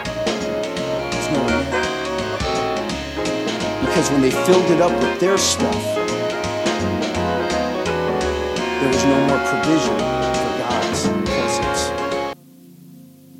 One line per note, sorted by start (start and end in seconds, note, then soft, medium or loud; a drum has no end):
0.05 0.25 A#1 medium
0.05 0.28 A#2 soft
0.05 0.28 G#3 medium
0.05 0.29 C#4 medium
0.05 0.29 D#4 medium
0.05 kick soft
0.05 ride medium
0.26 0.61 F3 medium
0.26 0.61 C4 medium
0.26 0.61 C#4 medium
0.26 0.61 G#4 medium
0.26 muted upright bass stroke soft
0.26 snare medium
0.26 ride medium
0.40 0.61 C#2 medium
0.40 0.63 A#2 medium
0.40 0.64 G#3 medium
0.40 0.64 C#4 medium
0.40 0.64 D#4 medium
0.40 hi-hat pedal medium
0.63 0.98 F3 medium
0.63 0.98 C4 medium
0.63 0.97 C#4 medium
0.63 0.98 A4 medium
0.63 muted upright bass stroke soft
0.63 ride soft
0.75 1.10 C2 medium
0.75 0.99 A#2 soft
0.75 1.00 G#3 soft
0.75 1.00 C#4 soft
0.75 1.00 D#4 medium
0.75 kick soft
0.75 ride medium
0.98 1.34 G#3 medium
0.98 1.34 C#4 medium
0.98 1.34 F4 medium
0.98 1.34 A#4 medium
1.11 1.46 A#1 medium
1.11 1.35 A#2 medium
1.11 1.35 G#3 medium
1.11 1.35 C#4 medium
1.11 1.35 D#4 medium
1.11 kick soft
1.11 hi-hat pedal medium
1.11 ride medium
1.33 1.47 F3 medium
1.33 1.45 F#3 medium
1.33 1.46 A#3 medium
1.33 1.47 C4 medium
1.33 1.46 C#4 medium
1.33 1.47 C#4 medium
1.33 1.46 D#4 medium
1.33 1.46 F4 medium
1.33 1.47 G#4 medium
1.33 ride soft
1.46 1.81 D#2 medium
1.46 1.70 D#3 soft
1.46 1.58 F#3 medium
1.46 1.70 A#3 soft
1.46 1.71 C#4 soft
1.46 1.58 C#4 medium
1.46 1.58 D#4 medium
1.46 1.71 F#4 soft
1.46 1.58 A#4 loud
1.46 kick soft
1.46 ride medium
1.71 2.03 A#3 medium
1.71 2.03 D#4 medium
1.71 2.03 F#4 medium
1.71 2.03 C5 medium
1.81 2.17 C#2 medium
1.81 2.05 D#3 medium
1.81 2.05 A#3 medium
1.81 2.06 C#4 medium
1.81 2.06 F#4 medium
1.81 kick soft
1.81 hi-hat pedal medium
1.81 ride medium
2.05 2.19 A#3 medium
2.05 2.18 D#4 medium
2.05 2.19 F#4 medium
2.05 2.19 C#5 medium
2.05 ride soft
2.18 2.38 G#1 medium
2.18 2.41 G#2 soft
2.18 2.42 F#3 soft
2.18 2.42 A3 soft
2.18 2.32 A3 medium
2.18 2.43 C4 medium
2.18 2.32 D#4 medium
2.18 2.32 F#4 medium
2.18 2.32 C5 loud
2.18 kick soft
2.18 ride medium
2.35 2.42 D5 medium
2.40 2.76 C4 medium
2.40 2.77 F#4 medium
2.40 2.76 A4 medium
2.40 2.76 D#5 loud
2.40 muted upright bass stroke soft
2.40 kick medium
2.40 crash medium
2.53 2.88 A1 medium
2.53 2.77 G#2 medium
2.53 2.77 F#3 medium
2.53 2.77 A3 medium
2.53 2.78 C4 medium
2.53 hi-hat pedal medium
2.75 2.87 G#3 medium
2.75 2.88 C4 soft
2.75 2.87 C#4 soft
2.75 2.88 D#4 medium
2.75 2.88 F4 medium
2.75 ride soft
2.87 3.23 C#2 medium
2.87 3.11 C#3 medium
2.87 3.12 F3 medium
2.87 3.12 C4 medium
2.87 3.13 D#4 medium
2.87 kick soft
2.87 ride medium
3.15 3.47 F3 medium
3.15 3.46 C4 medium
3.15 3.46 D#4 medium
3.15 3.47 G#4 medium
3.25 3.59 A#1 medium
3.25 3.48 C#3 medium
3.25 3.48 F3 medium
3.25 3.48 C4 medium
3.25 3.48 D#4 medium
3.25 kick soft
3.25 hi-hat pedal medium
3.25 ride medium
3.46 3.83 G#3 medium
3.46 3.83 D#4 medium
3.46 3.83 F4 medium
3.46 3.83 A#4 medium
3.46 snare medium
3.60 3.94 G#1 medium
3.60 3.83 C#3 soft
3.60 3.83 F3 soft
3.60 3.84 C4 medium
3.60 3.84 D#4 medium
3.60 kick soft
3.60 snare soft
3.60 ride medium
3.82 4.17 G#3 medium
3.82 4.17 D#4 medium
3.82 4.17 F4 medium
3.82 4.17 C5 loud
3.82 kick medium
3.95 4.30 C2 medium
3.95 4.19 C#3 medium
3.95 4.19 F3 medium
3.95 4.19 C4 medium
3.95 4.20 D#4 medium
3.95 kick soft
3.95 hi-hat pedal medium
3.95 ride medium
4.19 4.31 F3 medium
4.19 4.30 C4 medium
4.19 4.30 D#4 medium
4.19 4.31 G#4 medium
4.30 4.65 A#1 medium
4.30 4.54 A#2 soft
4.30 4.54 G#3 soft
4.30 4.52 G#3 medium
4.30 4.55 C#4 soft
4.30 4.52 C#4 medium
4.30 4.52 F4 medium
4.30 4.55 F4 medium
4.30 4.52 A#4 loud
4.30 kick soft
4.30 ride medium
4.52 4.89 A#3 medium
4.52 4.88 F4 medium
4.52 4.89 G#4 medium
4.52 4.89 C#5 loud
4.52 snare medium
4.52 ride medium
4.66 5.00 C#2 medium
4.66 4.89 A#2 medium
4.66 4.90 G#3 medium
4.66 4.90 C#4 medium
4.66 4.90 F4 medium
4.66 hi-hat pedal medium
4.87 5.00 G3 medium
4.87 5.01 G#3 medium
4.87 5.00 A#3 medium
4.87 5.00 C4 medium
4.87 5.01 C#4 medium
4.87 5.01 F4 medium
4.87 5.01 C5 medium
4.87 ride soft
5.01 5.36 D#2 medium
5.01 5.25 D#3 soft
5.01 5.13 A#3 medium
5.01 5.26 C#4 soft
5.01 5.13 F4 medium
5.01 5.13 G4 medium
5.01 5.26 G4 soft
5.01 5.13 C5 medium
5.01 5.26 C5 medium
5.01 kick soft
5.01 ride medium
5.25 5.58 A#3 medium
5.25 5.57 F4 medium
5.25 5.58 G4 medium
5.25 5.57 C#5 medium
5.36 5.71 F2 medium
5.36 5.60 D#3 medium
5.36 5.61 C#4 medium
5.36 5.61 G4 medium
5.36 5.61 C5 medium
5.36 kick soft
5.36 hi-hat pedal medium
5.36 ride medium
5.58 5.70 G#3 medium
5.58 5.71 A#3 medium
5.58 5.71 C4 medium
5.58 5.71 D#4 medium
5.58 5.71 G#4 medium
5.58 ride soft
5.72 6.07 G#2 medium
5.72 5.96 G#2 medium
5.72 5.96 F3 soft
5.72 5.97 C4 medium
5.72 5.97 D#4 medium
5.72 kick soft
5.72 ride medium
5.96 6.29 F3 medium
5.96 6.29 C4 medium
5.96 6.29 D#4 medium
5.96 6.28 G#4 medium
6.07 6.31 G#2 medium
6.07 6.28 A#2 medium
6.07 6.31 F3 medium
6.07 6.32 C4 medium
6.07 6.32 D#4 medium
6.07 kick soft
6.07 hi-hat pedal medium
6.07 ride medium
6.30 6.64 G#3 medium
6.30 6.64 D#4 medium
6.30 6.64 F4 medium
6.30 6.64 A#4 medium
6.30 muted upright bass stroke soft
6.30 ride soft
6.42 6.66 G#2 soft
6.42 6.64 G#2 medium
6.42 6.67 F3 soft
6.42 6.67 C4 soft
6.42 6.68 D#4 soft
6.42 kick soft
6.42 ride medium
6.65 6.99 G#3 medium
6.65 6.99 D#4 medium
6.65 6.99 F4 medium
6.65 6.99 C5 medium
6.65 muted upright bass stroke soft
6.65 snare medium
6.65 ride medium
6.78 6.99 F#2 medium
6.78 7.02 G#2 medium
6.78 7.03 F3 medium
6.78 6.98 G#3 soft
6.78 6.99 A#3 soft
6.78 6.99 C4 soft
6.78 7.03 C4 medium
6.78 6.99 D#4 soft
6.78 7.03 D#4 medium
6.78 6.99 F4 medium
6.78 hi-hat pedal medium
7.01 7.14 F#3 medium
7.01 7.14 C4 medium
7.01 7.14 D#4 medium
7.01 7.14 A#4 medium
7.01 muted upright bass stroke soft
7.01 snare medium
7.14 7.48 F2 medium
7.14 7.34 F3 medium
7.14 7.38 F3 soft
7.14 7.34 G#3 medium
7.14 7.37 G#3 medium
7.14 7.34 B3 medium
7.14 7.38 B3 soft
7.14 7.34 D#4 medium
7.14 7.38 D#4 soft
7.14 7.37 D#4 medium
7.14 7.35 F4 medium
7.14 7.38 F4 medium
7.14 7.39 G#4 medium
7.14 7.38 B4 loud
7.14 kick soft
7.14 ride medium
7.39 7.71 G#3 medium
7.39 7.71 D#4 medium
7.39 7.71 F4 medium
7.39 7.71 C5 medium
7.48 7.84 D#2 medium
7.48 7.69 F3 medium
7.48 7.73 F3 medium
7.48 7.69 G#3 medium
7.48 7.69 B3 medium
7.48 7.73 B3 medium
7.48 7.70 D#4 medium
7.48 7.73 D#4 medium
7.48 7.70 F4 medium
7.48 7.74 G#4 medium
7.48 kick soft
7.48 hi-hat pedal medium
7.48 ride medium
7.73 7.82 B3 medium
7.73 7.82 D#4 medium
7.73 7.82 F#4 medium
7.73 7.82 C#5 medium
7.83 8.19 E2 medium
7.83 8.08 E3 soft
7.83 8.08 G#3 medium
7.83 8.09 D4 soft
7.83 8.08 D4 medium
7.83 8.08 F#4 medium
7.83 8.09 G#4 soft
7.83 7.86 A#4 medium
7.83 8.08 B4 medium
7.83 8.09 C#5 soft
7.83 kick soft
7.83 ride medium
8.06 8.19 D3 medium
8.06 8.19 G#3 medium
8.06 8.19 B3 medium
8.06 8.21 B3 medium
8.06 8.20 C#4 medium
8.06 8.20 F#4 medium
8.06 8.21 F#4 medium
8.06 8.21 G#4 medium
8.06 8.21 D5 medium
8.20 8.55 D2 medium
8.20 8.44 E3 medium
8.20 8.55 G#3 medium
8.20 8.44 D4 medium
8.20 8.55 D4 medium
8.20 8.55 F#4 medium
8.20 8.45 G#4 medium
8.20 8.55 B4 medium
8.20 8.45 C#5 medium
8.20 kick soft
8.20 hi-hat pedal medium
8.20 ride medium
8.56 8.90 D#2 medium
8.56 8.80 D#3 soft
8.56 8.80 F#3 soft
8.56 8.91 A#3 loud
8.56 8.80 C#4 soft
8.56 8.91 F4 medium
8.56 8.81 F4 medium
8.56 8.91 F#4 medium
8.56 8.92 C5 loud
8.56 kick soft
8.56 ride medium
8.91 9.04 F2 medium
8.91 9.15 D#3 medium
8.91 9.15 F#3 medium
8.91 9.27 A#3 medium
8.91 9.15 C#4 medium
8.91 9.27 F4 medium
8.91 9.16 F4 medium
8.91 9.26 F#4 medium
8.91 9.27 C#5 loud
8.91 kick soft
8.91 hi-hat pedal medium
8.91 ride medium
9.04 9.14 D#2 medium
9.12 9.26 C#2 medium
9.12 9.25 F#3 medium
9.12 9.25 A#3 medium
9.12 9.25 C#4 medium
9.12 9.26 D#4 medium
9.12 9.26 F4 medium
9.27 9.61 D#2 medium
9.27 9.50 D#3 soft
9.27 9.51 F#3 soft
9.27 9.63 C#4 loud
9.27 9.51 C#4 medium
9.27 9.51 F4 medium
9.27 9.63 F#4 medium
9.27 9.63 A#4 medium
9.27 9.63 F5 loud
9.27 kick soft
9.27 ride medium
9.62 9.97 C#2 medium
9.62 9.86 D#3 medium
9.62 9.86 F#3 medium
9.62 9.86 C#4 medium
9.62 9.85 C#4 medium
9.62 9.87 F4 medium
9.62 9.85 F#4 medium
9.62 9.85 A#4 medium
9.62 9.85 D#5 loud
9.62 kick soft
9.62 hi-hat pedal medium
9.62 ride medium
9.83 9.96 F#3 medium
9.83 9.96 A#3 medium
9.83 9.99 A#3 medium
9.83 9.96 C4 medium
9.83 9.97 D#4 medium
9.83 9.99 F4 medium
9.83 9.99 F#4 medium
9.83 9.97 G#4 medium
9.83 9.99 C#5 medium
9.83 ride medium
9.98 10.32 C2 medium
9.98 10.21 C3 soft
9.98 10.22 F#3 soft
9.98 10.22 A#3 medium
9.98 10.56 C4 loud
9.98 10.22 D#4 medium
9.98 10.56 F#4 loud
9.98 10.56 A#4 loud
9.98 10.56 D#5 loud
9.98 kick soft
9.98 ride medium
10.21 snare soft
10.34 10.54 D#2 medium
10.34 10.57 C3 medium
10.34 10.57 F#3 medium
10.34 10.58 A#3 medium
10.34 10.58 D#4 medium
10.34 kick soft
10.34 hi-hat pedal medium
10.34 ride medium
10.56 muted upright bass stroke soft
10.69 11.03 F2 medium
10.69 10.92 F2 soft
10.69 10.93 D#3 soft
10.69 10.93 A3 soft
10.69 10.91 A3 medium
10.69 10.93 C4 medium
10.69 10.91 D#4 medium
10.69 10.90 F4 medium
10.69 10.90 C5 medium
10.69 snare soft
10.81 snare medium
10.92 11.28 F3 medium
10.92 11.28 C4 medium
10.92 11.28 D#4 medium
10.92 11.27 A4 medium
10.92 floor tom medium
11.04 11.28 F2 medium
11.04 11.39 A2 medium
11.04 11.28 D#3 medium
11.04 11.39 F3 medium
11.04 11.40 A3 medium
11.04 11.29 A3 medium
11.04 11.40 C4 medium
11.04 11.29 C4 medium
11.04 11.40 D#4 medium
11.04 11.40 F4 medium
11.04 hi-hat pedal medium
11.04 high tom medium
11.26 11.60 G#3 medium
11.26 11.60 F4 medium
11.26 11.60 C5 medium
11.26 11.60 C#5 loud
11.26 kick medium
11.26 crash medium
11.39 11.74 A#2 medium
11.39 12.33 C#4 medium
11.39 12.33 G#4 medium
11.39 12.33 A#4 medium
11.39 12.33 C5 medium
11.62 11.95 G#3 medium
11.62 11.95 C#4 medium
11.62 11.95 F4 medium
11.62 11.95 C5 medium
11.62 kick medium
11.62 ride medium
11.75 12.10 D#2 medium
11.75 hi-hat pedal medium
11.98 12.10 G#3 medium
11.98 12.10 C#4 medium
11.98 12.10 F4 medium
11.98 12.10 C5 medium
11.98 ride soft
12.11 12.33 C#2 medium
12.11 12.31 G#3 medium
12.11 12.32 C4 medium
12.11 12.32 F4 medium
12.11 12.31 C#5 medium
12.11 kick soft
12.11 ride medium